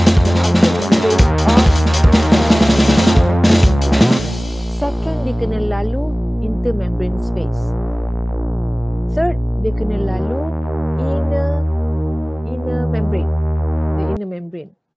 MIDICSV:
0, 0, Header, 1, 3, 480
1, 0, Start_track
1, 0, Tempo, 375000
1, 1522, Time_signature, 4, 2, 24, 8
1, 18134, End_track
2, 0, Start_track
2, 0, Title_t, "Detuned saw bass"
2, 0, Program_c, 0, 39
2, 0, Note_on_c, 0, 41, 83
2, 795, Note_off_c, 0, 41, 0
2, 802, Note_on_c, 0, 41, 93
2, 1020, Note_off_c, 0, 41, 0
2, 1043, Note_on_c, 0, 42, 91
2, 1504, Note_off_c, 0, 42, 0
2, 1529, Note_on_c, 0, 39, 100
2, 2467, Note_off_c, 0, 39, 0
2, 2481, Note_on_c, 0, 39, 90
2, 3307, Note_off_c, 0, 39, 0
2, 3330, Note_on_c, 0, 37, 90
2, 3789, Note_off_c, 0, 37, 0
2, 3809, Note_on_c, 0, 41, 80
2, 4648, Note_on_c, 0, 37, 94
2, 4668, Note_off_c, 0, 41, 0
2, 5121, Note_on_c, 0, 48, 82
2, 5141, Note_off_c, 0, 37, 0
2, 5339, Note_off_c, 0, 48, 0
2, 5361, Note_on_c, 0, 34, 86
2, 13019, Note_off_c, 0, 34, 0
2, 13039, Note_on_c, 0, 39, 84
2, 18134, Note_off_c, 0, 39, 0
2, 18134, End_track
3, 0, Start_track
3, 0, Title_t, "Drums"
3, 81, Note_on_c, 9, 42, 97
3, 87, Note_on_c, 9, 38, 127
3, 209, Note_off_c, 9, 42, 0
3, 215, Note_off_c, 9, 38, 0
3, 215, Note_on_c, 9, 36, 94
3, 319, Note_on_c, 9, 42, 64
3, 327, Note_on_c, 9, 38, 43
3, 343, Note_off_c, 9, 36, 0
3, 444, Note_off_c, 9, 38, 0
3, 444, Note_on_c, 9, 38, 43
3, 447, Note_off_c, 9, 42, 0
3, 558, Note_on_c, 9, 42, 90
3, 572, Note_off_c, 9, 38, 0
3, 686, Note_off_c, 9, 42, 0
3, 693, Note_on_c, 9, 38, 53
3, 802, Note_off_c, 9, 38, 0
3, 802, Note_on_c, 9, 38, 111
3, 808, Note_on_c, 9, 42, 78
3, 930, Note_off_c, 9, 38, 0
3, 934, Note_on_c, 9, 38, 44
3, 936, Note_off_c, 9, 42, 0
3, 1043, Note_on_c, 9, 42, 68
3, 1062, Note_off_c, 9, 38, 0
3, 1171, Note_off_c, 9, 42, 0
3, 1174, Note_on_c, 9, 38, 102
3, 1175, Note_on_c, 9, 42, 72
3, 1279, Note_off_c, 9, 38, 0
3, 1279, Note_on_c, 9, 38, 39
3, 1303, Note_off_c, 9, 42, 0
3, 1407, Note_off_c, 9, 38, 0
3, 1410, Note_on_c, 9, 42, 59
3, 1515, Note_off_c, 9, 42, 0
3, 1515, Note_on_c, 9, 42, 97
3, 1528, Note_on_c, 9, 36, 121
3, 1643, Note_off_c, 9, 42, 0
3, 1656, Note_off_c, 9, 36, 0
3, 1769, Note_on_c, 9, 42, 68
3, 1887, Note_on_c, 9, 38, 63
3, 1897, Note_off_c, 9, 42, 0
3, 2008, Note_on_c, 9, 46, 81
3, 2009, Note_off_c, 9, 38, 0
3, 2009, Note_on_c, 9, 38, 127
3, 2127, Note_on_c, 9, 36, 92
3, 2136, Note_off_c, 9, 46, 0
3, 2137, Note_off_c, 9, 38, 0
3, 2246, Note_on_c, 9, 42, 70
3, 2255, Note_off_c, 9, 36, 0
3, 2374, Note_off_c, 9, 42, 0
3, 2376, Note_on_c, 9, 38, 41
3, 2478, Note_on_c, 9, 42, 99
3, 2504, Note_off_c, 9, 38, 0
3, 2606, Note_off_c, 9, 42, 0
3, 2610, Note_on_c, 9, 36, 102
3, 2717, Note_on_c, 9, 46, 81
3, 2731, Note_on_c, 9, 38, 118
3, 2738, Note_off_c, 9, 36, 0
3, 2845, Note_off_c, 9, 46, 0
3, 2849, Note_on_c, 9, 42, 47
3, 2859, Note_off_c, 9, 38, 0
3, 2962, Note_on_c, 9, 46, 70
3, 2968, Note_on_c, 9, 38, 109
3, 2977, Note_off_c, 9, 42, 0
3, 3084, Note_off_c, 9, 38, 0
3, 3084, Note_on_c, 9, 38, 45
3, 3090, Note_off_c, 9, 46, 0
3, 3195, Note_on_c, 9, 46, 72
3, 3204, Note_off_c, 9, 38, 0
3, 3204, Note_on_c, 9, 38, 102
3, 3323, Note_off_c, 9, 46, 0
3, 3331, Note_on_c, 9, 46, 77
3, 3332, Note_off_c, 9, 38, 0
3, 3337, Note_on_c, 9, 38, 107
3, 3441, Note_off_c, 9, 38, 0
3, 3441, Note_on_c, 9, 38, 108
3, 3449, Note_off_c, 9, 46, 0
3, 3449, Note_on_c, 9, 46, 69
3, 3565, Note_off_c, 9, 38, 0
3, 3565, Note_off_c, 9, 46, 0
3, 3565, Note_on_c, 9, 38, 97
3, 3565, Note_on_c, 9, 46, 76
3, 3691, Note_off_c, 9, 38, 0
3, 3691, Note_on_c, 9, 38, 102
3, 3693, Note_off_c, 9, 46, 0
3, 3697, Note_on_c, 9, 46, 74
3, 3806, Note_off_c, 9, 38, 0
3, 3806, Note_on_c, 9, 38, 100
3, 3808, Note_off_c, 9, 46, 0
3, 3808, Note_on_c, 9, 46, 67
3, 3927, Note_off_c, 9, 38, 0
3, 3927, Note_on_c, 9, 38, 116
3, 3930, Note_on_c, 9, 42, 83
3, 3936, Note_off_c, 9, 46, 0
3, 4052, Note_on_c, 9, 36, 100
3, 4055, Note_off_c, 9, 38, 0
3, 4058, Note_off_c, 9, 42, 0
3, 4180, Note_off_c, 9, 36, 0
3, 4400, Note_on_c, 9, 38, 86
3, 4406, Note_on_c, 9, 46, 60
3, 4470, Note_off_c, 9, 46, 0
3, 4470, Note_on_c, 9, 46, 65
3, 4475, Note_off_c, 9, 38, 0
3, 4475, Note_on_c, 9, 38, 89
3, 4520, Note_off_c, 9, 38, 0
3, 4520, Note_on_c, 9, 38, 108
3, 4534, Note_off_c, 9, 46, 0
3, 4534, Note_on_c, 9, 46, 69
3, 4643, Note_on_c, 9, 42, 76
3, 4648, Note_off_c, 9, 38, 0
3, 4648, Note_on_c, 9, 36, 99
3, 4662, Note_off_c, 9, 46, 0
3, 4771, Note_off_c, 9, 42, 0
3, 4776, Note_off_c, 9, 36, 0
3, 4882, Note_on_c, 9, 42, 62
3, 5010, Note_off_c, 9, 42, 0
3, 5015, Note_on_c, 9, 38, 51
3, 5124, Note_on_c, 9, 46, 65
3, 5129, Note_off_c, 9, 38, 0
3, 5129, Note_on_c, 9, 38, 103
3, 5243, Note_off_c, 9, 46, 0
3, 5243, Note_on_c, 9, 46, 66
3, 5256, Note_off_c, 9, 38, 0
3, 5256, Note_on_c, 9, 38, 108
3, 5371, Note_off_c, 9, 46, 0
3, 5384, Note_off_c, 9, 38, 0
3, 18134, End_track
0, 0, End_of_file